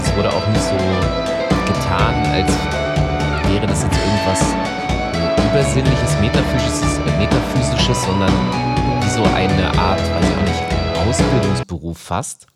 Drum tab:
CC |----------------|----------------|x---------------|----------------|
RD |x-x-x-x-x-x-x-x-|x-x-x-x-x-x-----|--x-x-x-x-x-x-x-|x-x-x-x-x-x-x-x-|
SD |----o--o----o---|----o-------o---|----o--o----o---|----o-------o---|
T2 |----------------|--------------o-|----------------|----------------|
FT |----------------|---------------o|----------------|----------------|
BD |o---o---o---o---|o---o---o---o---|o---o---o---o---|o---o---o---o---|

CC |----------------|----------------|
RD |x-x-x-x-x-x-x-x-|x-x-x-x-x-x-x-x-|
SD |----o-------o---|----o-------o---|
T2 |----------------|----------------|
FT |----------------|----------------|
BD |o---o---o---o---|o---o---o---o---|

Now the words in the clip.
Es wurde auch nicht so getan, als wäre das jetzt irgendwas äh, Übersinnliches, Metaphysisches, äh, Metaphysisches, sondern wie so eine Art, weiß ich auch nicht, Ausbildungsberuf fast.